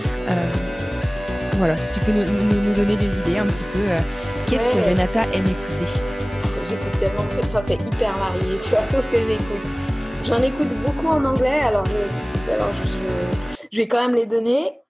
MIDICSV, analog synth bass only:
0, 0, Header, 1, 2, 480
1, 0, Start_track
1, 0, Tempo, 491803
1, 51, Time_signature, 4, 2, 24, 8
1, 13228, End_track
2, 0, Start_track
2, 0, Title_t, "Analog synth bass"
2, 0, Program_c, 0, 38
2, 291, Note_on_c, 0, 35, 93
2, 378, Note_off_c, 0, 35, 0
2, 410, Note_on_c, 0, 35, 82
2, 498, Note_off_c, 0, 35, 0
2, 771, Note_on_c, 0, 30, 97
2, 858, Note_off_c, 0, 30, 0
2, 891, Note_on_c, 0, 35, 82
2, 978, Note_off_c, 0, 35, 0
2, 1251, Note_on_c, 0, 35, 101
2, 1338, Note_off_c, 0, 35, 0
2, 1370, Note_on_c, 0, 35, 81
2, 1458, Note_off_c, 0, 35, 0
2, 1730, Note_on_c, 0, 35, 93
2, 1818, Note_off_c, 0, 35, 0
2, 1851, Note_on_c, 0, 35, 84
2, 1938, Note_off_c, 0, 35, 0
2, 2210, Note_on_c, 0, 35, 93
2, 2298, Note_off_c, 0, 35, 0
2, 2330, Note_on_c, 0, 35, 82
2, 2418, Note_off_c, 0, 35, 0
2, 2692, Note_on_c, 0, 30, 94
2, 2779, Note_off_c, 0, 30, 0
2, 2812, Note_on_c, 0, 35, 84
2, 2899, Note_off_c, 0, 35, 0
2, 3171, Note_on_c, 0, 35, 100
2, 3258, Note_off_c, 0, 35, 0
2, 3291, Note_on_c, 0, 35, 81
2, 3378, Note_off_c, 0, 35, 0
2, 3651, Note_on_c, 0, 35, 100
2, 3738, Note_off_c, 0, 35, 0
2, 3771, Note_on_c, 0, 35, 80
2, 3858, Note_off_c, 0, 35, 0
2, 4131, Note_on_c, 0, 31, 91
2, 4218, Note_off_c, 0, 31, 0
2, 4251, Note_on_c, 0, 31, 83
2, 4338, Note_off_c, 0, 31, 0
2, 4611, Note_on_c, 0, 43, 96
2, 4698, Note_off_c, 0, 43, 0
2, 4732, Note_on_c, 0, 31, 85
2, 4819, Note_off_c, 0, 31, 0
2, 5091, Note_on_c, 0, 31, 99
2, 5178, Note_off_c, 0, 31, 0
2, 5212, Note_on_c, 0, 31, 78
2, 5299, Note_off_c, 0, 31, 0
2, 5572, Note_on_c, 0, 31, 95
2, 5659, Note_off_c, 0, 31, 0
2, 5692, Note_on_c, 0, 31, 81
2, 5779, Note_off_c, 0, 31, 0
2, 6052, Note_on_c, 0, 31, 95
2, 6139, Note_off_c, 0, 31, 0
2, 6172, Note_on_c, 0, 31, 80
2, 6259, Note_off_c, 0, 31, 0
2, 6532, Note_on_c, 0, 43, 94
2, 6619, Note_off_c, 0, 43, 0
2, 6652, Note_on_c, 0, 31, 85
2, 6739, Note_off_c, 0, 31, 0
2, 7013, Note_on_c, 0, 31, 100
2, 7099, Note_off_c, 0, 31, 0
2, 7131, Note_on_c, 0, 31, 81
2, 7218, Note_off_c, 0, 31, 0
2, 7491, Note_on_c, 0, 31, 92
2, 7578, Note_off_c, 0, 31, 0
2, 7612, Note_on_c, 0, 43, 81
2, 7698, Note_off_c, 0, 43, 0
2, 7971, Note_on_c, 0, 30, 91
2, 8058, Note_off_c, 0, 30, 0
2, 8090, Note_on_c, 0, 30, 78
2, 8178, Note_off_c, 0, 30, 0
2, 8450, Note_on_c, 0, 42, 93
2, 8538, Note_off_c, 0, 42, 0
2, 8570, Note_on_c, 0, 30, 81
2, 8658, Note_off_c, 0, 30, 0
2, 8930, Note_on_c, 0, 30, 94
2, 9018, Note_off_c, 0, 30, 0
2, 9050, Note_on_c, 0, 30, 75
2, 9138, Note_off_c, 0, 30, 0
2, 9411, Note_on_c, 0, 30, 92
2, 9498, Note_off_c, 0, 30, 0
2, 9531, Note_on_c, 0, 30, 81
2, 9618, Note_off_c, 0, 30, 0
2, 9891, Note_on_c, 0, 30, 89
2, 9978, Note_off_c, 0, 30, 0
2, 10011, Note_on_c, 0, 30, 79
2, 10098, Note_off_c, 0, 30, 0
2, 10371, Note_on_c, 0, 42, 91
2, 10458, Note_off_c, 0, 42, 0
2, 10490, Note_on_c, 0, 30, 80
2, 10578, Note_off_c, 0, 30, 0
2, 10851, Note_on_c, 0, 30, 98
2, 10938, Note_off_c, 0, 30, 0
2, 10969, Note_on_c, 0, 30, 81
2, 11057, Note_off_c, 0, 30, 0
2, 11330, Note_on_c, 0, 30, 93
2, 11418, Note_off_c, 0, 30, 0
2, 11451, Note_on_c, 0, 30, 80
2, 11538, Note_off_c, 0, 30, 0
2, 11811, Note_on_c, 0, 35, 89
2, 11898, Note_off_c, 0, 35, 0
2, 11931, Note_on_c, 0, 35, 77
2, 12018, Note_off_c, 0, 35, 0
2, 12291, Note_on_c, 0, 30, 92
2, 12378, Note_off_c, 0, 30, 0
2, 12411, Note_on_c, 0, 35, 80
2, 12498, Note_off_c, 0, 35, 0
2, 12770, Note_on_c, 0, 35, 97
2, 12858, Note_off_c, 0, 35, 0
2, 12892, Note_on_c, 0, 35, 81
2, 12979, Note_off_c, 0, 35, 0
2, 13228, End_track
0, 0, End_of_file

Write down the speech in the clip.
Euh, voilà, si tu peux nous, nous, donner des idées un petit peu. Euh, qu'est-ce que Renata aime écouter? J'écoute tellement de trucs. Enfin, c'est hyper varié. Tu vois tout ce que j'écoute. J'en écoute beaucoup en anglais. Alors je, alors je, je, vais quand même les donner.